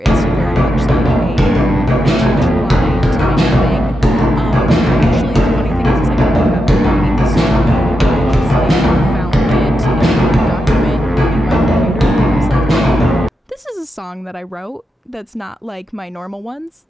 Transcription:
<<
  \new Staff \with { instrumentName = "Fingered electric bass" } { \clef bass \time 4/4 \key d \minor \tempo 4 = 90 d,8 f,8 d,4 g,4 a,8 f,8 | f,4 c,4 d,4 d,4 | d,8 f,8 d,4 g,4 a,8 f,8 | f,4 c,4 d,4 d,4 |
d,8 f,8 d,4 g,4 a,8 f,8 | }
  \new DrumStaff \with { instrumentName = "Drums" } \drummode { \time 4/4 <bd tomfh>8. tomfh16 r16 <tomfh toml>16 toml8 bd16 tomfh8 tomfh16 sn16 tomfh16 toml8 | <bd tomfh>8 bd16 tomfh16 sn16 <tomfh toml>8. bd16 tomfh8 tomfh16 <sn toml>16 tomfh16 <bd toml>8 | <bd tomfh>8. tomfh16 r16 <tomfh toml>16 toml8 bd16 tomfh8 tomfh16 sn16 tomfh16 toml8 | <bd tomfh>8 bd16 tomfh16 sn16 <tomfh toml>8. bd16 tomfh8 tomfh16 <sn toml>16 tomfh16 <bd toml>8 |
<bd tomfh>8. tomfh16 r16 <tomfh toml>16 toml8 bd16 tomfh8 tomfh16 sn16 tomfh16 toml8 | }
>>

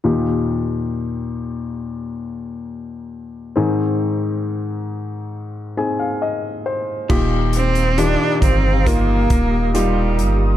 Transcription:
<<
  \new Staff \with { instrumentName = "Ambient pad" } { \time 4/4 \key ees \major \tempo 4 = 68 r1 | r1 | <g' f'' bes'' ees'''>1 | }
  \new Staff \with { instrumentName = "Grand piano" } { \time 4/4 \key ees \major << { r1 | r2 r8 aes''16 f''16 ees''8 c''8 | r1 | } \\ { <ees' f' g'>1 | <c' ees' aes'>2~ <c' ees' aes'>8 <c' ees' aes'>4. | <ees' f' g'>4 <ees f' g'>4 <ees' f' bes'>4 <ees' f' g'>4 | } >> }
  \new Staff \with { instrumentName = "Grand piano" } { \clef bass \time 4/4 \key ees \major <ees, bes,>1 | <aes, ees>1 | bes,4. r2 r8 | }
  \new Staff \with { instrumentName = "Clean electric guitar" } { \time 4/4 \key ees \major r1 | r1 | ees4 ees'4 <bes ees' f'>4 <bes ees' f'>4 | }
  \new Staff \with { instrumentName = "Cello" } { \time 4/4 \key ees \major r1 | r1 | r8 c'8 d'8 c'8 bes4 g8. r16 | }
  \new Staff \with { instrumentName = "Sub bass" } { \clef bass \time 4/4 \key ees \major r1 | r1 | ees,,4~ ees,,16 r16 g,,4 ees,,4 g,,8 | }
  \new DrumStaff \with { instrumentName = "Drums" } \drummode { \time 4/4 r4 r4 r4 r4 | r4 r4 r4 r4 | <cymc bd>8 hh16 hh16 hh8 <hh bd>8 <hh bd>8 <hh bd>8 hh8 hh8 | }
>>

